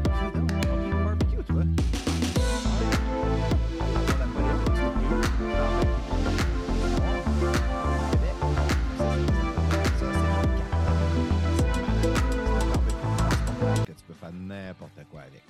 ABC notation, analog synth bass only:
X:1
M:4/4
L:1/16
Q:1/4=104
K:Am
V:1 name="Analog synth bass" clef=bass
D,,2 E,,4 E,,4 E,,4 E,,2 | z2 A,,,4 A,,,4 A,,, A,,,3 A,,,2- | A,,,2 F,,,4 F,,,4 F,,, F,,,3 F,,,2- | F,,,2 D,,4 D,,4 D,, D,,3 D,,2- |
D,,2 E,,4 E,,4 E,, E,,3 E,,2- | E,,2 A,,,4 A,,,4 A,,, A,,,3 A,,,2 |]